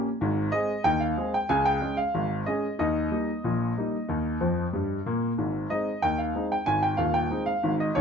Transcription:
grand piano
0.21 G#1 G#2
0.52 G#3 C4 G#4 D#5
0.84 D#2 D#3 G5
1.00 F5
1.17 G#3 C4 G#4
1.34 G5
1.49 C#2 C#3 G#5
1.65 G5
1.82 G#3 C#4 G#4
1.97 F5
2.14 G#1 G#2
2.46 G#3 C#4 G#4 D#5
2.79 D#2 D#3 D#5
3.11 G3 A#3 D#4
3.44 A#1 A#2
3.78 G3 A#3 D#4
4.09 D#2 D#3
4.41 F2 F3
4.73 G2 G3
5.06 A#2 A#3
5.38 G#1 G#2
5.70 G#3 C4 D#4 D#5
6.02 D#2 D#3 G5
6.18 F5
6.35 G#3 C4 D#4
6.52 G5
6.66 G#1 G#2 G#5
6.83 G5
6.97 D#1 D#2 F5
7.14 G5
7.31 G#3 C4 D#4
7.46 F5
7.63 G#1 G#2
7.80 D#5
7.95 D#2 D#3 C#5

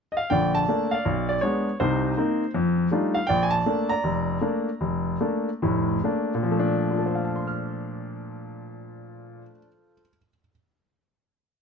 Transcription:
grand piano
0.12 D#5
0.17 F5
0.30 A#1 D3 D5 G5
0.55 A5
0.68 A3 A#3 D4
0.91 D5 F5
1.05 B1
1.29 D5
1.41 G#3 B3 D4 C#5
1.80 C2 C3 D#4 C5
2.17 A#3 C4 D#4
2.54 F2
2.91 G3 A3 D4 D#4 F4
3.14 F5
3.27 A#1 D5 G5
3.43 G#5
3.51 A5
3.66 A3 A#3 D4
3.89 D5 A#5
4.04 F1
4.41 A3 A#3 D4
4.81 F1
5.21 A3 A#3 D4
5.62 F1 A2
6.04 A3 A#3 D4
6.34 A#2
6.43 F3
6.51 A3
6.59 D4
6.91 F4
6.98 A4
7.06 C5
7.15 F5
7.25 A5
7.36 C6
7.47 F6

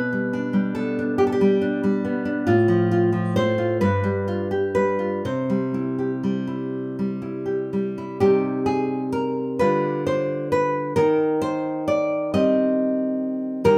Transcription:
nylon-string guitar
Already playing: B2 B4
0.13 G3
0.33 D4
0.53 G3
0.75 B3 A4
0.99 D4
1.18 G4
1.27 A4
1.32 G4
1.41 G3
1.61 D4
1.84 G3
2.05 B3
2.25 D4
2.47 A2 F4
2.68 F3
2.91 F4
3.12 F3
3.36 A3 C5
3.58 F4
3.81 G2 B4
4.04 G3
4.28 F4
4.51 G4
4.75 G3 B4
4.99 F4
5.25 C3 C5
5.50 G3
5.74 E4
5.99 G4
6.23 G3
6.47 E4
6.99 G3
7.22 E4
7.46 G4
7.73 G3
7.98 E4
8.20 C3 G3 D#4 G4
8.66 G#4
9.12 A#4
9.59 D3 G3 F4 B4
10.07 C5
10.52 B4
10.96 D#3 A#4
11.42 C5
11.88 D5
12.34 G3 C4 D#5
13.64 D#3 G3 A#3 A#4

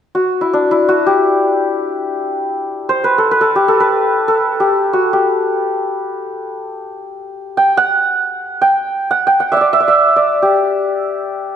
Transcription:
santur
0.15 F#4
0.41 E4
0.53 D4
0.71 E4
0.89 F#4
1.07 G4
2.89 C5
3.04 B4
3.18 A4
3.31 B4
3.41 A4
3.56 G4
3.68 A4
3.80 B4
4.28 A4
4.60 G4
4.93 F#4
5.13 G4
7.57 G5
7.77 F#5
8.62 G5
9.11 F#5
9.27 G5
9.40 F#5
9.52 D5 E5
9.57 E5
9.61 D5
9.73 E5
9.80 D5
9.88 E5
10.16 D5
10.42 G4

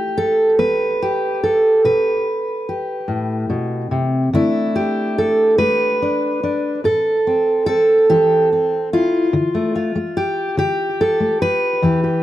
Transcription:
steel-string acoustic guitar
Already playing: G4
0.17 A4
0.59 B3 B4
1.02 G4
1.44 A4
1.85 B2 B4
2.69 G4
3.08 A2
3.50 B2
3.91 C3
4.33 D3 A3 D4 E4
4.76 G4
5.18 A4
5.58 A3 B4
6.02 D4
6.43 D4
6.84 A2 A4
7.27 C4
7.66 C4 A4
8.10 E3 C4 G4
8.53 C4
8.93 E4 F4
9.33 D3
9.55 A3
9.75 F4
9.95 A3
10.17 G4
10.57 D3 G4
11.01 A4
11.20 A3
11.42 B4
11.82 E2 E3 G4
12.04 G4

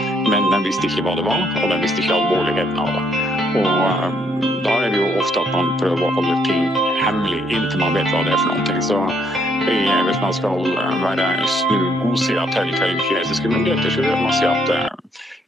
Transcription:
clean electric guitar
Already playing: C3 G3 C4
0.00 G4
0.26 C5
0.52 G4
0.78 D2
1.31 D3
1.56 C4
1.83 A3
2.08 F4
2.34 D2
2.87 D3
3.13 C4
3.39 A3
3.65 F4
3.90 C3
4.43 C4
4.68 G4
4.94 E4
5.20 C5
5.46 C3
5.97 C4
6.24 G4
6.49 E4
6.75 C5
7.01 D2
7.53 D3
7.80 C4
8.06 A3
8.31 F4
8.57 D2
9.09 D3
9.35 C4
9.61 A3
9.87 F4
10.13 C3
10.65 C4
10.91 G4
11.18 E4
11.43 C5
11.70 C3
12.21 C4
12.47 G4
12.73 E4
12.99 C5
13.25 D2
13.51 A2
13.77 D3
14.03 C4
14.29 F4
14.55 C4
14.81 D2

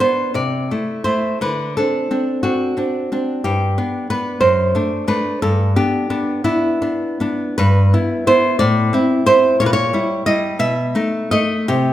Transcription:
nylon-string guitar
0.00 B3 D4 C5
0.34 C3 D5
0.71 A3 E4
1.04 A3 E4 C5
1.41 D3 B4
1.77 C4 D4 A4
2.11 C4 D4
2.43 C4 D4 F#4
2.77 C4 D4
3.12 C4 D4
3.44 G2 G4
3.78 B3 D4
4.10 B3 D4 B4
4.41 F#2 C5
4.75 A3 D4
5.08 A3 D4 B4
5.42 G2 A4
5.76 B3 D4 G4
6.10 B3 D4
6.44 B3 D4 E4
6.82 B3 D4
7.20 B3 D4
7.58 G2 B4
7.94 B3 E4
8.27 B3 E4 C5
8.59 A2 D5
8.93 C4 E4
9.26 C4 E4 C5
9.60 A#2 C#5
9.66 B4
9.73 C#5
9.93 G3 E4
10.26 G3 E4 D#5
10.59 B2 E5
10.95 A3 D#4
11.31 A3 D#4 D#5
11.68 C3 G4

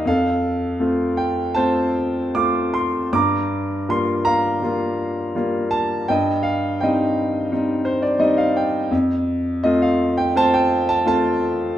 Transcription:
grand piano
0.05 F2 A4 F5
0.80 A3 C4 F4
1.17 G5
1.55 A3 C4 F4 C5 A5
2.35 A3 C4 F4 D6
2.74 C6
3.13 G2 A#5 D6
3.89 G3 A#3 F4 C6
4.25 F5 A#5
4.62 G3 A#3 F4
5.35 G3 A#3 F4
5.71 A5
6.08 G2 D#5 G5
6.43 F5
6.81 G3 C4 D#4 D#5 G5
7.52 G3 C4 D#4
7.85 C5
8.02 D5
8.19 G3 C4 D#4 D#5
8.38 F5
8.57 G5
8.91 F2
9.63 A3 C4 F4 D#5
9.82 F5
10.17 G5
10.35 A3 C4 F4 C5 A5
10.54 G5
10.89 A5
11.05 A3 C4 F4 A5

